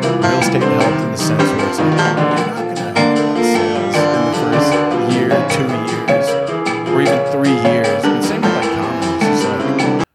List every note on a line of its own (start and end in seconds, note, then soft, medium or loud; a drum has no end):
0.00 0.38 C2 loud
0.00 0.19 E3 medium
0.00 0.19 E4 medium
0.00 0.19 F4 medium
0.00 cowbell loud
0.00 high conga soft
0.00 low conga medium
0.00 maracas medium
0.22 0.44 F3 medium
0.22 0.55 F3 medium
0.22 0.55 E4 medium
0.22 0.55 F4 medium
0.22 cowbell medium
0.22 maracas soft
0.41 1.33 C2 loud
0.41 0.62 E3 medium
0.41 cowbell medium
0.41 low timbale medium
0.41 low agogo loud
0.41 claves medium
0.41 maracas medium
0.61 0.77 C3 medium
0.61 0.83 D3 medium
0.61 0.77 C4 medium
0.61 0.77 C5 medium
0.61 cowbell medium
0.61 high conga soft
0.61 maracas soft
0.80 1.12 C3 medium
0.80 1.01 D#3 medium
0.80 1.13 C4 medium
0.80 1.13 C5 medium
0.80 cowbell loud
0.80 high conga soft
0.80 low agogo loud
0.80 claves medium
0.80 maracas medium
1.00 high conga soft
1.00 maracas soft
1.19 1.35 D#3 medium
1.19 1.35 D#4 medium
1.19 1.36 G4 medium
1.19 cowbell medium
1.19 high conga loud
1.19 low agogo medium
1.19 maracas medium
1.39 1.76 F2 loud
1.39 1.71 C3 medium
1.39 1.61 G3 loud
1.39 1.71 C4 medium
1.39 1.71 C5 medium
1.39 cowbell medium
1.39 high timbale loud
1.39 low agogo loud
1.39 maracas soft
1.52 high timbale medium
1.59 1.79 F3 medium
1.59 cowbell loud
1.59 high conga soft
1.59 low agogo loud
1.59 claves medium
1.59 maracas medium
1.78 1.97 C2 medium
1.78 1.98 D#3 medium
1.78 2.10 D#3 medium
1.78 2.10 D#4 medium
1.78 2.11 F4 medium
1.78 cowbell medium
1.78 high bongo medium
1.78 low timbale medium
1.78 maracas soft
1.92 low timbale loud
1.98 2.90 A#1 loud
1.98 2.10 F3 loud
1.98 cowbell medium
1.98 high bongo medium
1.98 high conga loud
1.98 low agogo medium
1.98 maracas medium
2.05 low timbale loud
2.17 2.33 D3 loud
2.17 2.33 D4 medium
2.17 2.33 D5 medium
2.17 low bongo loud
2.17 high conga medium
2.17 low timbale medium
2.17 low agogo loud
2.17 maracas soft
2.31 low timbale loud
2.37 cowbell loud
2.37 high conga soft
2.37 low agogo loud
2.37 claves medium
2.37 maracas medium
2.56 2.89 F3 medium
2.56 2.89 F4 medium
2.56 2.89 A4 medium
2.56 low agogo medium
2.56 maracas soft
2.76 cowbell medium
2.76 high conga medium
2.76 low agogo medium
2.76 maracas medium
2.95 3.50 D2 medium
2.95 3.28 D3 medium
2.95 3.17 A#3 loud
2.95 3.28 D4 medium
2.95 3.28 D5 medium
2.95 high conga soft
2.95 low conga medium
2.95 low agogo loud
2.95 claves medium
2.95 maracas soft
3.15 3.37 A3 medium
3.15 cowbell loud
3.15 high conga soft
3.15 maracas medium
3.35 3.67 F3 medium
3.35 3.57 A#3 loud
3.35 3.68 F4 medium
3.35 3.68 A4 medium
3.35 cowbell medium
3.35 maracas soft
3.54 4.46 G1 loud
3.54 3.77 A3 loud
3.54 cowbell medium
3.54 low timbale medium
3.54 low agogo loud
3.54 claves medium
3.54 maracas medium
3.75 3.91 F3 medium
3.75 3.96 G3 medium
3.75 3.91 F4 medium
3.75 3.91 G4 medium
3.75 cowbell medium
3.75 high conga soft
3.75 maracas soft
3.94 4.26 D3 medium
3.94 4.16 F3 medium
3.94 4.26 D4 medium
3.94 4.26 D5 medium
3.94 cowbell loud
3.94 low agogo loud
3.94 claves medium
3.94 maracas medium
4.13 4.35 E3 medium
4.13 high conga soft
4.13 maracas soft
4.32 4.53 D3 medium
4.32 4.49 F3 medium
4.32 4.49 F4 medium
4.32 4.49 G4 medium
4.32 cowbell medium
4.32 high conga medium
4.32 low agogo medium
4.32 maracas medium
4.52 4.89 D2 medium
4.52 4.73 C#3 medium
4.52 4.85 D3 medium
4.52 4.85 D4 medium
4.52 4.85 D5 medium
4.52 cowbell medium
4.52 low agogo loud
4.52 maracas soft
4.72 5.12 B2 medium
4.72 cowbell loud
4.72 high conga soft
4.72 low agogo loud
4.72 claves medium
4.72 maracas medium
4.90 5.09 B1 medium
4.90 5.23 F3 medium
4.90 5.23 F4 medium
4.90 5.23 G4 medium
4.90 cowbell medium
4.90 high conga soft
4.90 maracas soft
5.09 6.02 A1 loud
5.09 5.31 A2 medium
5.09 cowbell medium
5.09 high conga medium
5.09 low timbale medium
5.09 low agogo medium
5.09 maracas medium
5.30 5.85 G#2 medium
5.30 5.63 C#3 medium
5.30 5.63 C#4 medium
5.30 5.63 C#5 loud
5.30 high conga medium
5.30 low agogo medium
5.30 maracas soft
5.49 cowbell loud
5.49 high conga soft
5.49 low agogo loud
5.49 claves medium
5.49 maracas medium
5.68 6.02 E3 medium
5.68 6.02 E4 medium
5.68 6.02 G#4 medium
5.68 high conga soft
5.68 low agogo medium
5.68 maracas soft
5.87 cowbell medium
5.87 high conga loud
5.87 low agogo medium
5.87 maracas medium
6.08 6.63 E2 medium
6.08 6.41 C#3 medium
6.08 6.41 C#4 medium
6.08 6.41 C#5 loud
6.08 high conga soft
6.08 low conga medium
6.08 low agogo loud
6.08 claves medium
6.08 maracas soft
6.27 cowbell loud
6.27 high conga soft
6.27 low conga medium
6.27 maracas medium
6.47 6.80 E3 medium
6.47 6.80 E4 medium
6.47 6.80 G#4 medium
6.47 cowbell medium
6.47 high conga soft
6.47 maracas soft
6.66 7.58 A#1 loud
6.66 cowbell medium
6.66 low agogo loud
6.66 claves medium
6.66 maracas medium
6.86 7.03 F3 medium
6.86 7.03 F4 medium
6.86 7.03 G#4 medium
6.86 cowbell medium
6.86 high conga soft
6.86 maracas soft
7.05 7.39 C#3 medium
7.05 7.39 C#4 medium
7.05 7.39 C#5 medium
7.05 cowbell loud
7.05 high conga soft
7.05 low agogo loud
7.05 claves medium
7.05 maracas medium
7.26 high conga soft
7.26 maracas soft
7.45 7.62 F3 medium
7.45 7.62 F4 medium
7.45 7.62 G#4 medium
7.45 cowbell medium
7.45 high conga medium
7.45 low agogo medium
7.45 maracas medium
7.64 8.19 D#2 medium
7.64 7.97 C#3 medium
7.64 7.97 C#4 loud
7.64 7.97 C#5 medium
7.64 cowbell medium
7.64 high conga soft
7.64 low agogo loud
7.64 maracas soft
7.84 cowbell loud
7.84 high conga soft
7.84 low agogo loud
7.84 claves medium
7.84 maracas medium
8.03 8.26 D3 loud
8.03 8.36 G3 medium
8.03 8.36 G4 medium
8.03 8.36 A#4 medium
8.03 cowbell medium
8.03 high conga soft
8.03 high timbale loud
8.03 maracas soft
8.23 9.15 F2 loud
8.23 8.42 D#3 medium
8.23 cowbell medium
8.23 high conga loud
8.23 low timbale medium
8.23 low agogo medium
8.23 maracas medium
8.42 8.75 A2 medium
8.42 8.63 F3 loud
8.42 8.75 A3 medium
8.42 8.75 A4 medium
8.42 high conga medium
8.42 low timbale loud
8.42 low agogo medium
8.42 maracas soft
8.61 9.23 E3 loud
8.61 cowbell loud
8.61 high conga soft
8.61 low agogo loud
8.61 claves medium
8.61 maracas medium
8.82 9.14 C3 medium
8.82 9.15 C4 medium
8.82 9.14 E4 medium
8.82 high conga soft
8.82 low agogo medium
8.82 maracas soft
9.02 cowbell medium
9.02 high conga loud
9.02 low agogo medium
9.02 maracas medium
9.21 9.76 C2 medium
9.21 9.53 A2 medium
9.21 9.42 D3 medium
9.21 9.53 A3 medium
9.21 9.53 A4 medium
9.21 high conga soft
9.21 low conga medium
9.21 low agogo loud
9.21 claves medium
9.21 maracas soft
9.40 9.62 C3 medium
9.40 cowbell loud
9.40 high conga soft
9.40 low conga medium
9.40 maracas medium
9.59 9.92 C3 medium
9.59 9.83 C#3 medium
9.59 9.92 C4 medium
9.59 9.92 E4 medium
9.59 cowbell medium
9.59 high conga soft
9.59 maracas soft
9.79 10.04 C2 loud
9.79 9.99 D3 medium
9.79 cowbell medium
9.79 high conga soft
9.79 low timbale medium
9.79 low agogo loud
9.79 claves medium
9.79 maracas medium
9.99 10.04 D#3 medium
9.99 10.04 E3 loud
9.99 10.04 D#4 medium
9.99 10.04 G4 medium
9.99 cowbell medium
9.99 maracas soft